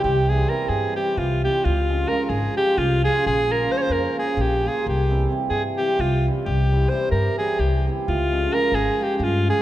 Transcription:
<<
  \new Staff \with { instrumentName = "Alto saxophone" } { \time 7/8 \tempo 4 = 131 g'8 aes'8 bes'8 aes'8 g'8 f'8 g'8 | f'4 bes'16. bes'32 aes'8 g'8 f'8 aes'8 | aes'8 bes'8 c''32 des''32 c''16 bes'8 aes'8 g'8 aes'8 | g'4 r8 aes'8 g'8 f'8 r8 |
g'4 c''8 bes'8 aes'8 g'8 r8 | f'4 bes'8 aes'8 g'16. g'32 f'8 aes'8 | }
  \new Staff \with { instrumentName = "Hammered dulcimer" } { \clef bass \time 7/8 r8 <c e g c' e'>8 <c e g c' e'>8 r8 <c e g c' e'>8 r8 <c e g c' e'>8 | r8 <des f aes des' f'>8 <des f aes des' f'>8 r8 <des f aes des' f'>8 r8 <des f aes des' f'>8 | r8 <des f bes des' f'>8 <des f bes des' f'>8 r8 <des f bes des' f'>8 r8 <des f bes des' f'>8 | r8 <c e g c' e'>8 <c e g c' e'>8 r8 <c e g c' e'>8 r8 <c e g c' e'>8 |
r8 <c e g c' e'>8 <c e g c' e'>8 r8 <c e g c' e'>8 r8 <c e g c' e'>8 | r8 <des f aes des' f'>8 <des f aes des' f'>8 r8 <des f aes des' f'>8 r8 <des f aes des' f'>8 | }
  \new Staff \with { instrumentName = "Upright bass" } { \clef bass \time 7/8 c,4. g,8 r8 c,4 | des,4. aes,,8 r8 c,4 | bes,,4. f,8 r8 bes,,4 | c,4. g,8 r8 c,4 |
c,4. g,8 r8 c,4 | des,4. aes,,8 r8 g,4 | }
>>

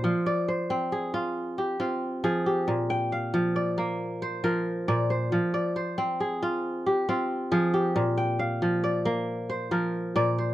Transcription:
<<
  \new Staff \with { instrumentName = "Kora" } { \time 12/8 \key f \dorian \tempo 4. = 91 <c'' d''>8 d''8 c''4 aes'4. g'8 f'4 aes'8 g'8~ | g'8 g''8 f''4 d''4. c''8 bes'4 d''8 c''8~ | c''8 d''8 c''4 aes'4. g'8 f'4 aes'8 g'8~ | g'8 g''8 f''4 d''4. c''8 bes'4 d''8 c''8 | }
  \new Staff \with { instrumentName = "Kora" } { \clef bass \time 12/8 \key f \dorian f4 r8 c'4 f'4 r8 c'4 f4 | bes,4 r8 f4 bes4 r8 f4 bes,4 | f4 r8 c'4 f'4 r8 c'4 f4 | bes,4 r8 f4 bes4 r8 f4 bes,4 | }
>>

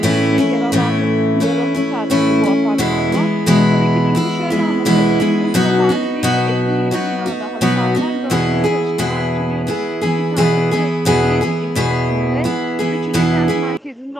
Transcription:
\new Staff \with { instrumentName = "Steel-string acoustic guitar" } { \time 4/4 \key e \major \tempo 4 = 87 <a, e a cis' e'>8 <a cis' e'>8 <a, e a cis' e'>4 <e a cis' e'>8 <a cis' e'>8 <a, e a cis' e'>8 <a cis' e'>8 | <e, b, e gis b e'>8 <e gis b e'>8 <e, b, e gis b e'>4 <e gis b e'>8 <e gis b e'>8 <e, b, e gis b e'>8 <e gis b e'>8 | <b, fis b dis' fis'>8 <b dis' fis'>8 <b, fis b dis' fis'>4 <fis b dis' fis'>8 <b dis' fis'>8 <b, fis b dis' fis'>8 <b dis' fis'>8 | <e, b, e b e' gis'>8 <e b e' gis'>8 <e, b, e b e' gis'>4 <e b e' gis'>8 <e b e' gis'>8 <e, b, e b e' gis'>8 <e b e' gis'>8 |
<e, b, e b e' gis'>8 <e b e' gis'>8 <e, b, e b e' gis'>4 <e b e' gis'>8 <e b e' gis'>8 <e, b, e b e' gis'>8 <e b e' gis'>8 | }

